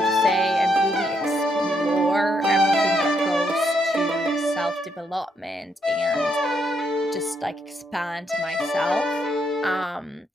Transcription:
Already playing: A2 A5
0.00 A4 A5
0.22 A4 A5
0.28 G4
0.32 G5
0.76 G4
0.93 E4 E5
1.16 E5
1.21 D3 D4 D5
1.32 D4
1.38 D4
1.44 D4
1.50 D4
1.55 A3
1.59 D4
1.67 D4
1.73 D4
1.80 D4
1.85 D4
1.89 D4
1.96 D4
2.43 G3 G4 G5
2.73 E4 E5
3.01 D4 D5
3.06 D5
3.18 D4 D5
3.48 E4 E5
3.94 D4 D5
4.09 E4 E5
4.26 D4 D5
5.83 E5
5.97 E5
6.14 D3 D5
6.45 B4
6.79 A4
8.30 E5
8.45 E5
8.59 D3 D5
8.91 B4
9.23 A4

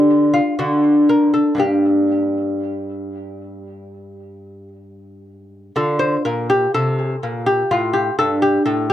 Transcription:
Already playing: D3 D4 G4
0.34 F4
0.59 D3 D4 F#4
1.09 A#4
1.34 A4
1.55 G2 A#3 D4
1.59 G4
5.76 D3 F4 A4
5.99 C5
6.25 A#2 A#4
6.50 G4
6.74 C3 A4
7.23 A#2
7.46 G4
7.71 A2 F4
7.93 G4
8.19 G2 A4
8.42 G4
8.66 A2 A4

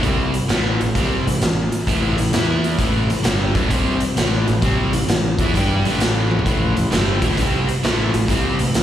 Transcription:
0.03 C2 C3 G3 C4, kick, closed hi-hat
0.34 closed hi-hat
0.49 A1 A2 E3 A3, snare, closed hi-hat
0.80 A1 A2 E3, closed hi-hat
0.95 C2 C3 G3 C4, kick, closed hi-hat
1.26 A1 A2 E3, closed hi-hat
1.41 A1 A2 E3, snare, closed hi-hat
1.72 closed hi-hat
1.87 A1 A2 E3 A3, kick, closed hi-hat
2.18 A1 A2 E3, closed hi-hat
2.33 E2 E3 B3 E4, snare, closed hi-hat
2.64 closed hi-hat
2.78 A1 A2 E3 A3, kick, closed hi-hat
3.10 A1 A2 E3, closed hi-hat
3.23 G1 G2 D3 G3, snare, closed hi-hat
3.54 A1 A2 E3 A3, kick, closed hi-hat
3.70 C2 C3 G3 C4, kick, closed hi-hat
4.00 closed hi-hat
4.16 A1 A2 E3 A3, snare, closed hi-hat
4.47 A1 A2 E3, closed hi-hat
4.62 C2 C3 G3 C4, kick, closed hi-hat
4.93 A1 A2 E3, closed hi-hat
5.08 A1 A2 E3, snare, closed hi-hat
5.39 E2 E3 B3 E4, kick, closed hi-hat
5.54 G2 G3 D4 G4, kick, closed hi-hat
5.84 A1 A2 E3 A3, closed hi-hat
6.00 snare, closed hi-hat
6.31 high tom
6.39 floor tom
6.46 A1 A2 E3 A3, kick, closed hi-hat
6.76 A1 A2 E3, closed hi-hat
6.91 G1 G2 D3 G3, snare, closed hi-hat
7.22 A1 A2 E3 A3, kick, closed hi-hat
7.31 snare
7.37 C2 C3 G3 C4, kick, closed hi-hat
7.68 closed hi-hat
7.84 A1 A2 E3 A3, snare, closed hi-hat
8.14 A1 A2 E3, closed hi-hat
8.28 C2 C3 G3 C4, kick, closed hi-hat
8.59 A1 A2 E3, closed hi-hat
8.74 A1 A2 E3, snare, closed hi-hat

